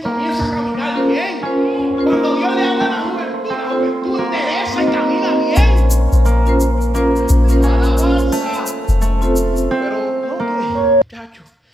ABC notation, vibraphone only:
X:1
M:4/4
L:1/16
Q:"Swing 16ths" 1/4=87
K:Bbm
V:1 name="Vibraphone"
z4 z [DFBc] z2 [DFBc]3 [DFBc]2 [DFBc]3 | z4 z [CF=Ac]3 z3 [CEGe]4- [CEGe] | z4 z [DFBc] z2 [DFBc]3 [DFBc]2 [DFBc]3 | z4 z [CF=Ac]3 z8 |]